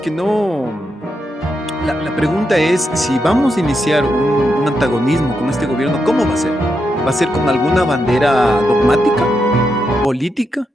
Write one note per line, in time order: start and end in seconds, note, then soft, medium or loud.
0.00 1.42 D#2 soft
0.00 1.36 D#3 soft
0.00 0.21 F#3 soft
0.00 0.86 F#3 medium
0.00 2.82 F#3 soft
0.00 0.62 A#3 medium
0.00 0.25 D#4 soft
0.00 0.25 A#4 soft
0.00 0.86 A#4 medium
0.00 1.79 A#4 soft
0.00 0.24 D#5 medium
0.24 0.32 D#3 medium
0.24 0.61 F#3 medium
0.24 0.60 F#3 soft
0.24 0.60 D#4 soft
0.24 0.34 F#4 soft
0.24 0.60 A#4 soft
0.24 0.33 A#4 soft
0.63 0.71 D#3 medium
0.63 1.04 G#3 medium
0.63 1.00 D#4 soft
0.63 0.74 F#4 soft
0.63 1.00 A#4 soft
0.63 0.74 A#4 soft
1.02 1.10 D#3 soft
1.02 1.39 F#3 soft
1.02 1.40 A#3 soft
1.02 1.43 A#3 medium
1.02 1.40 D4 medium
1.02 1.39 D#4 soft
1.02 1.14 F#4 soft
1.02 1.39 A#4 soft
1.02 1.14 A#4 soft
1.02 1.39 D5 medium
1.02 1.41 D5 medium
1.41 1.79 D#2 medium
1.41 1.51 D#2 medium
1.41 3.67 D#3 medium
1.41 1.50 D#3 medium
1.41 2.51 F#3 medium
1.41 2.20 A#3 medium
1.41 2.18 D#4 medium
1.41 2.18 D#5 medium
1.41 2.19 D#5 medium
1.41 1.49 F5 medium
1.80 1.88 D#2 medium
1.80 1.88 D#3 medium
1.80 2.15 D#4 soft
1.80 2.90 A#4 soft
1.80 2.15 A#4 medium
1.80 1.89 F5 medium
2.17 2.26 D#2 medium
2.17 2.25 D#3 medium
2.17 2.53 D#3 soft
2.17 2.52 F3 soft
2.17 2.58 D4 medium
2.17 2.56 F4 medium
2.17 2.53 A#4 soft
2.17 2.25 F5 medium
2.17 2.55 F5 medium
2.17 2.56 F5 medium
2.37 3.68 A#5 medium
2.54 2.63 D#2 medium
2.54 2.62 D#3 medium
2.54 2.89 F3 soft
2.54 2.92 A#3 medium
2.54 3.63 D#4 medium
2.54 2.89 D#4 soft
2.54 3.65 F#4 medium
2.54 2.89 A#4 soft
2.54 2.62 F5 medium
2.54 3.65 F#5 medium
2.54 3.66 F#5 medium
2.73 3.67 D#5 soft
2.90 3.00 D#2 medium
2.90 2.99 D#3 medium
2.90 3.28 B3 medium
2.90 3.25 D#4 soft
2.90 3.67 A#4 medium
2.90 3.25 A#4 soft
2.90 2.98 F5 medium
3.10 3.44 D#4 soft
3.26 3.36 D#2 medium
3.26 3.35 D#3 medium
3.26 3.67 F3 soft
3.26 3.61 F3 soft
3.26 3.64 A#3 medium
3.26 3.62 D#4 soft
3.26 3.62 A#4 soft
3.26 3.34 F5 medium
3.46 3.67 D#4 soft
3.63 3.72 B1 medium
3.63 4.01 B1 medium
3.63 3.71 B2 medium
3.63 5.91 B2 medium
3.63 5.88 G#3 medium
3.63 4.78 F4 medium
3.63 4.74 G#4 medium
3.63 3.72 D5 medium
3.63 4.74 G#5 medium
3.82 5.31 F#3 soft
3.99 4.09 B1 medium
3.99 4.08 B2 medium
3.99 5.12 D4 soft
3.99 4.35 D4 medium
3.99 4.35 B4 soft
3.99 4.09 D5 medium
4.18 5.90 B4 medium
4.37 4.47 B1 medium
4.37 4.45 B2 medium
4.37 4.73 F#3 soft
4.37 4.73 D4 soft
4.37 4.74 B4 soft
4.37 4.46 D5 medium
4.56 5.90 D5 medium
4.75 4.85 B1 medium
4.75 4.83 B2 medium
4.75 5.10 F#3 soft
4.75 5.32 D4 medium
4.75 5.11 D4 medium
4.75 5.33 F#4 medium
4.75 5.11 B4 medium
4.75 4.84 D5 soft
4.75 5.32 F#5 medium
4.75 5.33 F#5 medium
4.75 5.90 B5 soft
5.12 5.22 B1 medium
5.12 5.20 B2 medium
5.12 5.91 D4 medium
5.12 5.48 D4 soft
5.12 5.48 B4 medium
5.12 5.21 D5 medium
5.31 5.68 F#3 medium
5.31 5.53 B3 medium
5.31 5.51 D#4 medium
5.31 5.51 D#5 medium
5.49 5.59 B1 medium
5.49 5.58 B2 medium
5.49 5.85 F#3 soft
5.49 5.70 A#3 medium
5.49 5.90 B3 medium
5.49 5.69 D4 medium
5.49 5.85 D4 soft
5.49 5.85 B4 soft
5.49 5.69 D5 medium
5.49 5.70 D5 medium
5.49 5.60 D5 medium
5.68 8.24 F#3 medium
5.68 5.89 D4 medium
5.68 5.87 F4 medium
5.68 5.88 F5 medium
5.86 5.96 D#2 medium
5.86 6.23 D#2 medium
5.86 8.09 D#3 medium
5.86 5.95 D#3 medium
5.86 6.97 F#3 medium
5.86 6.60 A#3 medium
5.86 6.58 D#4 medium
5.86 6.58 D#5 medium
5.86 5.96 D#5 medium
5.86 6.61 D#5 medium
6.06 7.50 D#4 medium
6.23 6.33 D#2 medium
6.23 6.31 D#3 medium
6.23 6.57 D#4 medium
6.23 7.32 A#4 soft
6.23 6.57 A#4 medium
6.23 6.34 D#5 medium
6.56 6.67 D#3 medium
6.56 6.79 D4 medium
6.56 6.77 F4 medium
6.56 7.13 D#5 medium
6.56 6.78 F5 medium
6.60 6.69 D#2 medium
6.60 6.93 F3 medium
6.60 6.94 D#4 soft
6.60 6.94 A#4 medium
6.60 6.69 D#5 medium
6.60 6.79 F5 medium
6.76 6.94 F4 medium
6.76 6.96 G#4 medium
6.76 6.96 G#5 medium
6.76 6.97 G#5 medium
6.76 8.10 A#5 medium
6.94 7.06 D#2 medium
6.94 7.04 D#3 medium
6.94 7.30 F3 medium
6.94 7.33 A#3 medium
6.94 7.77 D#4 medium
6.94 7.30 D#4 medium
6.94 8.06 F#4 loud
6.94 7.30 A#4 medium
6.94 8.06 F#5 medium
6.94 8.10 F#5 medium
6.94 7.84 F#5 medium
6.98 7.06 D#5 medium
7.14 8.10 D#5 soft
7.32 7.42 D#2 medium
7.32 7.41 D#3 medium
7.32 7.69 G#3 medium
7.32 7.66 D#4 medium
7.32 7.67 A#4 medium
7.32 8.10 A#4 medium
7.32 7.42 D#5 medium
7.51 7.87 D#4 medium
7.69 7.79 D#2 medium
7.69 7.77 D#3 medium
7.69 8.04 F3 soft
7.69 8.10 F3 medium
7.69 8.07 A#3 medium
7.69 8.04 D#4 medium
7.69 8.04 A#4 soft
7.69 7.81 D#5 medium
7.89 8.10 D#4 soft
8.06 8.15 B1 medium
8.06 8.43 B1 medium
8.06 8.14 B2 medium
8.06 10.05 B2 medium
8.06 10.05 G#3 medium
8.06 9.16 F4 medium
8.06 9.16 G#4 loud
8.06 8.15 D5 medium
8.06 9.14 G#5 medium
8.25 9.68 F#3 medium
8.43 8.52 B1 medium
8.43 8.51 B2 medium
8.43 9.50 D4 medium
8.43 8.77 D4 medium
8.43 8.77 B4 medium
8.43 8.54 D5 medium
8.61 10.05 B4 medium
8.79 8.89 B1 medium
8.79 8.87 B2 medium
8.79 9.13 F#3 medium
8.79 9.13 D4 medium
8.79 9.13 B4 medium
8.79 8.89 D5 medium
8.97 10.05 D5 medium
9.14 9.25 B1 medium
9.14 9.24 B2 medium
9.14 9.49 F#3 medium
9.14 9.49 D4 medium
9.14 9.90 F#4 medium
9.14 9.71 B4 loud
9.14 9.49 B4 medium
9.14 9.26 D5 medium
9.14 10.05 B5 medium
9.14 9.88 B5 medium
9.14 9.89 B5 loud
9.52 9.60 B1 medium
9.52 9.61 B2 medium
9.52 10.05 D4 medium
9.52 9.85 D4 medium
9.52 9.85 B4 medium
9.52 9.62 D5 medium
9.70 10.04 F#3 medium
9.87 9.96 B1 medium
9.87 9.96 B2 medium
9.87 10.05 F#3 medium
9.87 10.05 B3 medium
9.87 10.05 D4 medium
9.87 10.05 F4 medium
9.87 10.05 G#4 loud
9.87 10.05 B4 medium
9.87 9.99 D5 medium
9.87 10.05 G#5 medium